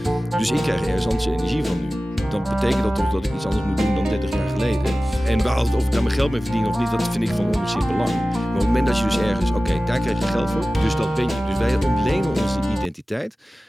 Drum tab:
CC |----------------|----------------|----------------|----------------|
SH |x-xxx-xxx-x-x-x-|x-xxx-x-x-x-x-x-|x-xxx-xxx-xxx-x-|x-xxx-x-x-x-x-x-|
SD |----o--o----o---|----o-------o---|----o-------o---|----o-------o---|
BD |--------o-------|o-------o-o-----|------o-o-----o-|--------o-o-----|

CC |----------------|x---------------|
SH |x-x-x-x-x-xxx-xx|--xxx-xxx-xxx-xx|
SD |----o-------o---|----o--o----o---|
BD |--------o-------|o-------o-o-----|